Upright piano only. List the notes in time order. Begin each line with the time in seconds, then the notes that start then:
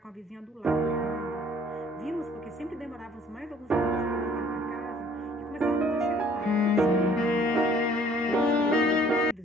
0.65 D#2 D#3 A#3 D#4 F#4 A#4
3.70 D2 D3 A#3 D4 F4 A#4
5.60 A#3 D4 F4 A#4 D5
5.81 D#5
6.01 F5
6.20 G#5
6.77 D#2 D#3 A#3 D#4 F#4 A#4
7.55 A#3 D#4 F#4 A#4
8.32 A#3 F#4 A#4
8.71 A#3 D#4 F#4 A#4
9.09 A#3 D#4 F#4 A#4